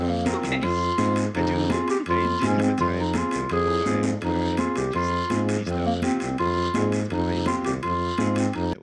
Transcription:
Already playing: F2 C4
0.10 A#3
0.25 C4 F4 A#4, high conga, high timbale, short guiro
0.43 C2, high timbale, short guiro
0.62 F2 F4, high timbale, long guiro
0.98 G#2 C4 F4 G#4, high conga, high timbale, short guiro
1.16 high timbale, short guiro
1.35 F2 D#4, high timbale, long guiro
1.70 C4 F4 G#4, high conga, high timbale, short guiro
1.88 G4, high timbale, short guiro
2.06 F2 F4, high timbale, long guiro
2.25 high conga
2.42 G#2 C4 F4 G#4, high conga, high timbale, short guiro
2.46 C#4
2.60 C4, high timbale, short guiro
2.78 F2 F4, high timbale, long guiro
3.00 D#4
3.14 C4 F4 G#4, high conga, high timbale, short guiro
3.18 F4
3.31 C2, high timbale, short guiro
3.49 F2 G#4, high timbale, long guiro
3.67 high timbale
3.86 G#2 C4 F4 G#4, high conga, short guiro
4.03 low timbale, short guiro
4.21 F2 D#4, high timbale, long guiro
4.57 C4 F4 G#4, high conga, high timbale, short guiro
4.76 C2 G4, high timbale, short guiro
4.93 F2 F4, high timbale, long guiro
5.30 G#2 C4 F4 G#4, high conga, high timbale, short guiro
5.49 high timbale, short guiro
5.66 F2 C4, high timbale, long guiro
5.86 A#3
6.02 C4 F4 G4, high conga, high timbale, short guiro
6.20 C2, high timbale, short guiro
6.38 F2 F4, high timbale, long guiro
6.74 G#2 C4 F4 G#4, high conga, high timbale, low timbale, short guiro
6.92 high timbale, short guiro
7.10 F2 D#4, high timbale, long guiro
7.46 C4 F4 G4, high conga, high timbale, short guiro
7.64 C2 G4, high timbale, short guiro
7.83 F2 F4, high timbale, long guiro
8.18 G#2 C4 F4 G#4, high conga, high timbale, short guiro
8.36 C4, high timbale, short guiro
8.53 F2 D#4, high timbale, long guiro

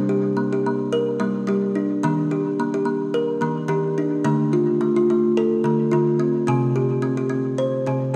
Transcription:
Already playing: G3
0.09 G4
0.37 A#3
0.53 G4
0.66 A#3
0.93 A#4
1.20 G3 A#3
1.47 G3 G4
1.75 D4
2.03 D#3 A#3
2.31 G4
2.60 A#3
2.74 G4
2.85 A#3
3.14 A#4
3.41 D#3 A#3
3.68 D#3 G4
3.98 D4
4.25 D3 A3
4.53 F4
4.81 A3
4.96 F4
5.10 A3
5.37 A4
5.64 D3 A3
5.91 D3 F4
6.20 C4
6.47 C3 C4
6.76 G4
7.02 C4
7.17 G4
7.29 C4
7.58 C5
7.86 C3 C4

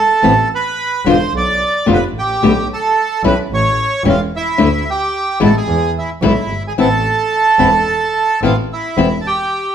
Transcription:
0.00 A4 A5
0.23 A1 E3 B3 C4 E4
0.55 B4 B5
1.06 E1 B2 D3 B3 D4 F4 C6
1.10 C5
1.33 B1 D5
1.38 D6
1.86 F1 B2 D3 B3 D4 F4
1.93 B4 B5
2.15 A1 G4 G5
2.42 B1 B2 D3 A3 B3 G4
2.73 A4 A5
3.23 B1 E3 G3 C#4 E4 B4 B5
3.50 A1
3.54 C#5 C#6
4.05 E1 E3 G3 C#4 E4
4.09 F4 F5
4.36 E4 E5
4.58 D2 D3 A3 D4 E4
4.90 G4 G5
5.40 A1 B2 E3 G#3 B3 E4
5.45 A4 A5
5.57 G#4 G#5
5.67 E2
5.98 E4 E5
6.22 B1 B2 E3 G#3 B3 E4
6.27 E4 E5
6.50 G1
6.68 G#4 G#5
6.77 A1 E3 B3 C4 E4 A4 A5
7.59 E1 E3 B3 C4 E4
8.41 A1 E3 B3 C4 E4 F4 F5
8.73 E4 E5
8.97 E1 E3 B3 C4 E4
9.21 A5
9.27 G4 G5

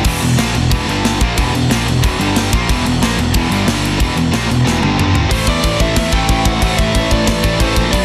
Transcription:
0.04 E1 E2 B2 E3 B3 F#4 G4, kick, crash
0.21 E1 E2 B2, crash
0.37 A#1 A#2 F3 A#3, snare, crash
0.55 E1 E2 B2, crash
0.70 E1 E2 B2 E3, kick, crash
0.87 G1 G2 D3 G3 D4, crash
1.05 snare, crash
1.20 A#1 A#2 E3 F3 A#3 B3 F#4, kick, crash
1.36 E1 E2 B2 E3, kick, crash
1.53 E1 E2 B2, crash
1.70 A#1 A#2 F3 A#3, snare, crash
1.87 E1 E2 B2, crash
2.02 E1 E2 B2 E3, kick, crash
2.19 G1 G2 D3 G3 D4, crash
2.36 snare, crash
2.52 A#1 A#2 E3 F3 A#3 B3 F#4, kick, crash
2.68 E1 E2 B2 E3, kick, crash
2.86 E1 E2 B2, crash
3.02 A#1 A#2 F3 A#3, snare, crash
3.18 E1 E2 B2, crash
3.34 E1 E2 B2 E3, kick, crash
3.50 G1 G2 D3 G3, crash
3.66 G1 G2 D3 G3 D4, snare, crash
3.85 crash
3.98 E1 E2 B2 E3 B3 F#4 G4, kick, crash
4.16 E1 E2 B2, crash
4.32 A#1 A#2 F3 A#3, snare, crash
4.49 E1 E2 B2, crash
4.64 E1 E2 B2 E3, snare
4.80 G1 G2 D3 G3, high tom
4.97 G1 G2 D3 G3 D4, mid tom
5.15 floor tom
5.30 A1 A2 E3 A3 E4 B4 C5, kick, crash
5.47 E2 D5, kick, crash
5.64 A1, kick, crash
5.80 A1 E5, kick, crash
5.96 E2 E5, kick, snare, crash
6.12 A1 A2 E3 A3 G5, kick, crash
6.27 A1 A2 E3, kick, crash
6.31 A3
6.45 A1 F#5, kick, crash
6.61 A1 A2 E3 A3, kick, crash
6.78 A1 E5, kick, crash
6.95 A1, kick, crash
7.11 A1 D5, kick, crash
7.27 A1 D5, kick, snare, crash
7.42 A1 A2 E3 A3, kick, crash
7.59 A1 A2 E3 C5, kick, crash
7.64 A3
7.76 A#1, kick, crash
7.91 B1 B2 F#3 B3 D4 D5, kick, crash
7.95 D5

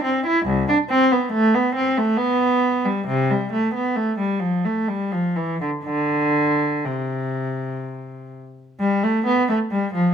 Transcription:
0.04 C4
0.27 E4
0.46 C2
0.69 D4
0.90 C4
1.12 B3
1.32 A3
1.54 B3
1.76 C4
1.97 A3
2.17 B3
2.85 G3
3.07 C3
3.31 G3
3.53 A3
3.75 B3
3.96 A3
4.19 G3
4.39 F3
4.65 A3
4.88 G3
5.12 F3
5.36 E3
5.61 D3
5.84 D3
6.85 C3
8.80 G3
9.03 A3
9.26 B3
9.50 A3
9.71 G3
9.95 F3

